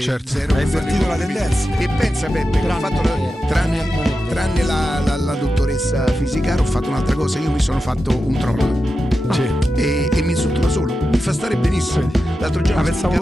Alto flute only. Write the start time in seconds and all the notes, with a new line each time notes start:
4.08 F#4
4.33 E4
4.57 F#4
5.08 A4
5.32 B4
6.34 E4
6.59 F#4
9.13 A4
9.62 B4
10.64 A4
11.14 E4
11.39 F#4
12.15 F#4
12.41 E4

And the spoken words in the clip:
Certo, zero hai che fanno i invertito la tendenza. E pensa Peppe che ho non fatto è la, vero, tranne, non è- non è tranne la, la- la dottoressa Fisicaro ho fatto un'altra cosa, io mi sono fatto un troll Sì. e, e mi insulto da solo, mi fa stare benissimo. Vedi. L'altro giorno Ah, pensavo lo